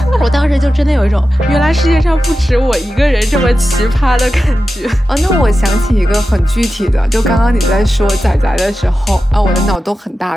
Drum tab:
HH |--------|-o-o-o-o|-o-o-o-o|-o-o-o-o|
BD |--------|o-o-o-o-|o-o-o-o-|o-o-o-o-|

HH |-o-o-o-o|
BD |o-o-o-o-|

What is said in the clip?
我当时就真的有一种，原来世界上不止我一个人这么奇葩的感觉啊。那我想起一个很具体的，就刚刚你在说仔仔的时候啊，我的脑洞很大。